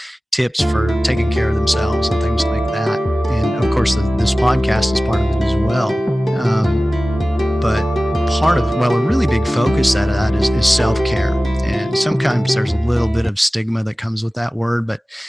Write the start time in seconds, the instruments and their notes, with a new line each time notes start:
0.59 808-style bass D2, synth keys D3 A3 F4, nylon-string guitar F4, analog synth pad A4 D5 F5 D6
0.89 nylon-string guitar E4
1.17 808-style bass D2, nylon-string guitar F4
1.36 nylon-string guitar G4
1.73 nylon-string guitar A4
1.92 nylon-string guitar G4
2.11 808-style bass D2, nylon-string guitar F4
2.40 nylon-string guitar E4
2.49 808-style bass C2
2.68 nylon-string guitar F4
2.86 nylon-string guitar G4
3.06 808-style bass D2
3.24 nylon-string guitar A4
3.43 synth keys D3 A3 D4, nylon-string guitar F4
3.61 808-style bass C2, synth keys C3 G3 E4, nylon-string guitar G4, analog synth pad G4 C5 E5 C6
3.90 nylon-string guitar E4
4.18 808-style bass C2, nylon-string guitar F4
4.38 nylon-string guitar G4
4.75 nylon-string guitar A4
4.95 nylon-string guitar G4
5.13 808-style bass C2, nylon-string guitar F4
5.41 nylon-string guitar E4
5.69 nylon-string guitar F4
5.89 nylon-string guitar G4
6.07 808-style bass C3
6.27 nylon-string guitar A4
6.45 nylon-string guitar G4
6.62 808-style bass D2, synth keys D3 A3 F4, nylon-string guitar F4, analog synth pad A4 D5 F5 D6
6.92 nylon-string guitar E4
7.20 808-style bass D2, nylon-string guitar F4
7.39 nylon-string guitar G4
7.77 nylon-string guitar A4
7.96 nylon-string guitar G4
8.15 808-style bass D2, nylon-string guitar F4
8.43 nylon-string guitar E4
8.53 808-style bass C2
8.72 nylon-string guitar F4
8.90 nylon-string guitar G4
9.09 808-style bass D2
9.28 nylon-string guitar A4
9.46 synth keys D3 A3 D4, nylon-string guitar F4
9.65 808-style bass C2, synth keys C3 G3 E4, nylon-string guitar G4, analog synth pad G4 C5 E5 C6
9.94 nylon-string guitar E4
10.22 808-style bass C2, nylon-string guitar F4
10.42 nylon-string guitar G4
10.79 nylon-string guitar A4
10.99 nylon-string guitar G4
11.16 808-style bass C2, nylon-string guitar F4
11.45 nylon-string guitar E4
11.73 nylon-string guitar F4
11.93 nylon-string guitar G4
12.11 808-style bass C3
12.30 nylon-string guitar A4
12.49 nylon-string guitar G4
12.68 808-style bass D2, nylon-string guitar F4
12.96 nylon-string guitar E4
13.24 808-style bass D2, nylon-string guitar F4